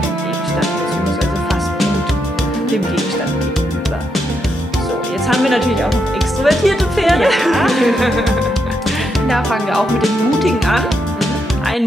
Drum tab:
HH |xxxx-xxxxxxx-xxx|xxxx-xxxxxxx-xox|xxxx-xxxxxxx-xxx|xxxx-xxxxxxx-xxx|
SD |----o-------o---|----o-------o---|----o-------o---|----o-------o---|
BD |--------o-o---o-|o-------o-o---o-|o-------o-o---o-|o-------o-o---o-|

HH |xxxx-xxxxxxx-xxx|
SD |----o-------o---|
BD |--------o-o---o-|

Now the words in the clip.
dem Gegenstand, beziehungsweise fast Mut mhm. dem Gegenstand gegenüber. So, jetzt haben wir natürlich auch noch extrovertierte Pferde. Ja. da fangen wir auch mit den mutigen an. Mhm. Ein